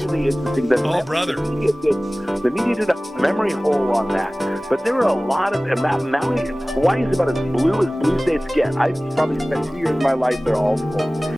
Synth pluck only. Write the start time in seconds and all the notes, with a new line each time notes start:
5.54 E5
5.77 E5
6.37 D5
6.68 D5
7.36 D5
7.58 D5
8.19 C5
8.49 C5
9.17 F5
9.40 F5
10.01 D#5
10.31 D#5
10.99 D#5
11.22 D#5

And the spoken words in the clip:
really interesting. The, Oh, brother. the media did the media did a memory hole on that, but there were a lot of and Ma- Maui. Hawaii is about as blue as blue states get. I've probably spent two years of my life there all told.